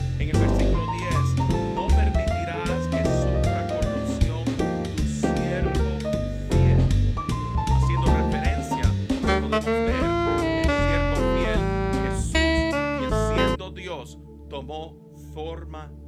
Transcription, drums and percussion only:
0.21 kick soft
0.34 hi-hat pedal medium
0.34 ride medium
0.47 snare soft
0.59 snare soft
0.59 ride medium
0.98 ride soft
1.11 hi-hat pedal medium
1.11 ride medium
1.37 snare soft
1.37 ride soft
1.50 ride medium
1.89 hi-hat pedal medium
1.89 ride medium
2.14 kick medium
2.14 ride soft
2.27 ride medium
2.66 hi-hat pedal medium
2.66 ride medium
2.92 snare soft
2.92 ride soft
3.05 ride medium
3.44 hi-hat pedal medium
3.44 ride medium
3.69 ride soft
3.82 ride medium
3.96 snare soft
4.08 snare soft
4.21 hi-hat pedal medium
4.21 ride medium
4.46 snare medium
4.46 ride soft
4.59 ride medium
4.85 ride soft
4.97 hi-hat pedal medium
4.97 ride medium
5.23 snare soft
5.23 ride soft
5.36 ride medium
5.62 kick medium
5.75 hi-hat pedal medium
5.75 ride medium
6.00 ride medium
6.13 ride medium
6.51 hi-hat pedal medium
6.51 ride medium
6.78 snare soft
6.91 ride medium
7.29 hi-hat pedal medium
7.29 ride medium
7.55 kick medium
7.67 ride medium
8.06 snare soft
8.06 hi-hat pedal medium
8.06 ride medium
8.32 kick medium
8.32 ride soft
8.45 ride medium
8.58 snare soft
8.71 snare soft
8.83 hi-hat pedal medium
8.83 ride medium
9.09 snare medium
9.09 ride medium
9.22 open hi-hat soft
9.61 closed hi-hat soft
9.87 open hi-hat soft
10.00 open hi-hat soft
10.38 cross-stick medium
10.38 closed hi-hat soft
10.64 kick medium
10.64 ride medium
11.15 closed hi-hat soft
11.41 open hi-hat soft
11.54 open hi-hat soft
11.93 cross-stick soft
11.93 snare soft
11.93 closed hi-hat soft
12.19 kick soft
12.32 open hi-hat soft
12.58 kick medium
12.71 closed hi-hat soft
13.09 open hi-hat soft
13.47 cross-stick medium
13.47 closed hi-hat soft

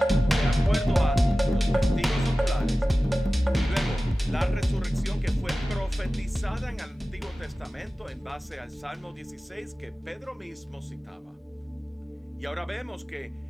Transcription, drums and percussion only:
0.01 low woodblock medium
0.09 closed hi-hat medium
0.09 high conga loud
0.09 low conga medium
0.31 snare loud
0.31 closed hi-hat medium
0.44 high conga medium
0.53 closed hi-hat medium
0.66 kick medium
0.74 closed hi-hat medium
0.88 high conga medium
0.96 kick loud
0.96 closed hi-hat medium
0.96 low woodblock medium
1.17 kick loud
1.17 closed hi-hat medium
1.17 high conga loud
1.31 low conga medium
1.39 closed hi-hat soft
1.39 low woodblock medium
1.53 high conga medium
1.53 low conga medium
1.61 closed hi-hat medium
1.74 low woodblock medium
1.82 kick medium
1.82 closed hi-hat soft
1.82 high conga loud
1.82 low conga medium
2.04 snare loud
2.04 closed hi-hat medium
2.17 high conga medium
2.26 closed hi-hat soft
2.39 low woodblock medium
2.47 closed hi-hat medium
2.60 high conga medium
2.69 closed hi-hat medium
2.82 low woodblock soft
2.90 kick loud
2.90 closed hi-hat medium
2.90 high conga loud
3.04 low conga medium
3.12 closed hi-hat soft
3.12 low woodblock medium
3.25 high conga medium
3.25 low conga medium
3.33 closed hi-hat medium
3.47 low woodblock medium
3.55 kick medium
3.55 snare medium
3.55 closed hi-hat soft
3.55 high conga medium
3.55 low conga medium
3.77 snare loud
3.77 closed hi-hat medium
3.90 high conga medium
3.98 closed hi-hat soft
4.11 kick medium
4.20 closed hi-hat medium
4.34 high conga medium
4.41 kick loud
4.41 closed hi-hat soft
4.41 low woodblock medium
4.63 kick loud
4.63 closed hi-hat medium
4.63 high conga medium
4.77 low conga medium
4.84 closed hi-hat soft
4.98 high conga medium
4.98 low conga medium
5.06 closed hi-hat medium
5.27 kick medium
5.27 closed hi-hat soft
5.27 high conga medium
5.27 low conga medium
5.49 snare loud
5.49 closed hi-hat medium
5.62 high conga medium
5.71 closed hi-hat soft
5.92 closed hi-hat medium
6.05 high conga medium
6.14 closed hi-hat soft
6.35 kick loud
6.35 closed hi-hat medium
6.35 high conga medium
6.49 low conga medium
6.57 closed hi-hat soft
6.70 high conga medium
6.70 low conga medium
6.79 closed hi-hat medium
7.00 closed hi-hat soft
7.00 high conga medium
7.00 low conga medium
7.22 snare loud
7.22 closed hi-hat medium
7.35 high conga medium
7.43 closed hi-hat soft
7.57 kick medium
7.65 closed hi-hat medium
7.78 high conga medium
7.86 kick loud
7.86 closed hi-hat medium
8.08 kick loud
8.08 closed hi-hat medium
8.08 high conga medium
8.22 low conga medium
8.30 closed hi-hat medium
8.43 high conga medium
8.43 low conga medium
8.51 closed hi-hat medium
8.73 kick medium
8.73 closed hi-hat soft
8.73 high conga medium
8.73 low conga medium
8.95 snare loud
8.95 closed hi-hat medium
9.09 high conga medium
9.16 closed hi-hat medium
9.38 closed hi-hat medium
9.50 high conga medium
9.59 closed hi-hat medium
9.81 kick loud
9.81 closed hi-hat medium
9.81 high conga medium
9.94 low conga medium
10.03 closed hi-hat medium
10.16 high conga medium
10.16 low conga medium
10.24 closed hi-hat medium
10.45 kick medium
10.45 snare medium
10.45 closed hi-hat medium
10.45 high conga medium
10.45 low conga medium
10.67 snare loud
10.67 closed hi-hat medium
10.80 high conga medium
10.89 closed hi-hat medium
11.02 kick medium
11.10 closed hi-hat medium
11.23 high conga medium
11.32 kick loud
11.32 closed hi-hat medium

